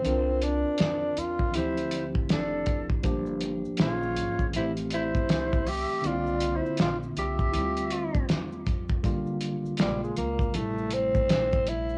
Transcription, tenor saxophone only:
0, 0, Header, 1, 2, 480
1, 0, Start_track
1, 0, Tempo, 750000
1, 25, Time_signature, 4, 2, 24, 8
1, 7663, End_track
2, 0, Start_track
2, 0, Title_t, "Tenor saxophone"
2, 0, Program_c, 0, 66
2, 0, Note_on_c, 0, 60, 84
2, 278, Note_on_c, 0, 62, 88
2, 288, Note_off_c, 0, 60, 0
2, 759, Note_on_c, 0, 65, 93
2, 768, Note_off_c, 0, 62, 0
2, 995, Note_on_c, 0, 64, 94
2, 1004, Note_off_c, 0, 65, 0
2, 1313, Note_off_c, 0, 64, 0
2, 1482, Note_on_c, 0, 62, 69
2, 1836, Note_off_c, 0, 62, 0
2, 2440, Note_on_c, 0, 65, 95
2, 2887, Note_off_c, 0, 65, 0
2, 2918, Note_on_c, 0, 64, 89
2, 3021, Note_off_c, 0, 64, 0
2, 3160, Note_on_c, 0, 64, 87
2, 3641, Note_on_c, 0, 67, 103
2, 3651, Note_off_c, 0, 64, 0
2, 3883, Note_on_c, 0, 65, 94
2, 3893, Note_off_c, 0, 67, 0
2, 4201, Note_on_c, 0, 64, 81
2, 4211, Note_off_c, 0, 65, 0
2, 4353, Note_off_c, 0, 64, 0
2, 4362, Note_on_c, 0, 65, 92
2, 4464, Note_off_c, 0, 65, 0
2, 4601, Note_on_c, 0, 67, 89
2, 5287, Note_off_c, 0, 67, 0
2, 6277, Note_on_c, 0, 55, 82
2, 6409, Note_off_c, 0, 55, 0
2, 6421, Note_on_c, 0, 56, 68
2, 6503, Note_off_c, 0, 56, 0
2, 6514, Note_on_c, 0, 58, 75
2, 6754, Note_on_c, 0, 57, 83
2, 6763, Note_off_c, 0, 58, 0
2, 6997, Note_on_c, 0, 60, 98
2, 7006, Note_off_c, 0, 57, 0
2, 7479, Note_on_c, 0, 64, 92
2, 7489, Note_off_c, 0, 60, 0
2, 7663, Note_off_c, 0, 64, 0
2, 7663, End_track
0, 0, End_of_file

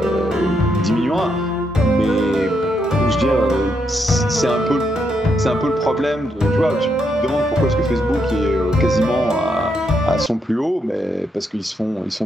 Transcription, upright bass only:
0, 0, Header, 1, 2, 480
1, 0, Start_track
1, 0, Tempo, 580833
1, 1454, Time_signature, 4, 2, 24, 8
1, 8479, End_track
2, 0, Start_track
2, 0, Title_t, "Upright bass"
2, 0, Program_c, 0, 32
2, 0, Note_on_c, 0, 38, 90
2, 459, Note_off_c, 0, 38, 0
2, 493, Note_on_c, 0, 38, 75
2, 1421, Note_off_c, 0, 38, 0
2, 1453, Note_on_c, 0, 38, 83
2, 2381, Note_off_c, 0, 38, 0
2, 2414, Note_on_c, 0, 36, 71
2, 3342, Note_off_c, 0, 36, 0
2, 3372, Note_on_c, 0, 38, 95
2, 4301, Note_off_c, 0, 38, 0
2, 4339, Note_on_c, 0, 38, 75
2, 5264, Note_off_c, 0, 38, 0
2, 5299, Note_on_c, 0, 38, 87
2, 6224, Note_off_c, 0, 38, 0
2, 6257, Note_on_c, 0, 36, 75
2, 7183, Note_off_c, 0, 36, 0
2, 7219, Note_on_c, 0, 38, 89
2, 8144, Note_off_c, 0, 38, 0
2, 8175, Note_on_c, 0, 38, 78
2, 8479, Note_off_c, 0, 38, 0
2, 8479, End_track
0, 0, End_of_file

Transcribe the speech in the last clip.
diminuera. Mais je veux dire, euh, c'est un peu c'est un peu le problème de, tu vois, tu, te demandes pourquoi est-ce que Facebook est euh, quasiment à, à, son plus haut, mais parce qu'ils se font, ils sont